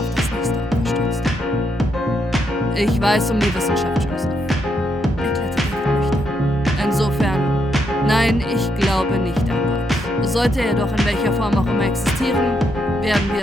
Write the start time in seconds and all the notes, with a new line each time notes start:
Already playing: A#1 F3 C#4 A#4
0.18 kick, clap
0.31 F3 C#4 A#4
0.45 A#1
0.72 A#2, kick
0.85 F3 C#4 A#4
0.99 A#1
1.26 kick, clap
1.39 F3 C#4 A#4
1.53 A#1
1.80 kick
1.93 F3 C#4 C5
2.07 A#1
2.34 kick, clap
2.47 F3 C#4 A#4
2.61 A#1
2.88 A#2, kick
3.01 F3 C#4 A#4
3.15 A#1
3.42 kick, clap
3.55 F3 C#4 A#4
3.69 F1 F3 C4 G#4
3.96 kick
4.10 F3 C4 D#4
4.23 F1
4.50 kick, clap
4.64 F3 C4 G#4
4.77 F1
5.04 F2, kick
5.18 F3 C4 A#4
5.31 F1
5.58 kick, clap
5.72 F3 C4 G#4
5.85 C#2 F3 C#4 G#4
6.12 kick
6.25 F3 C#4 G#4
6.40 C#2
6.66 kick, clap
6.80 F3 C#4 G#4
6.94 C#2
7.20 C#3, kick
7.34 F3 C#4 G#4
7.48 C#2
7.74 kick, clap
7.88 F3 C#4 G#4
8.02 C#2
8.29 kick
8.42 F3 C#4 A#4
8.55 A#1
8.83 kick, clap
8.96 F3 C#4 A#4
9.10 A#1
9.36 A#2, kick
9.50 F3 C#4 A#4
9.64 A#1
9.90 kick, clap
10.04 F3 C#4 A#4
10.18 A#1
10.45 kick
10.58 F3 C#4 A#4
10.72 A#1
10.99 kick, clap
11.12 F3 C#4 A#4
11.26 A#1
11.53 A#2, kick
11.66 F3 C#4 A#4
11.80 A#1
12.07 kick, clap
12.20 F3 C#4 A#4
12.34 F1 F3 C4 G#4
12.61 kick
12.75 F3 C4 G#4
12.88 F1
13.15 kick, clap
13.29 F3 C4 G#4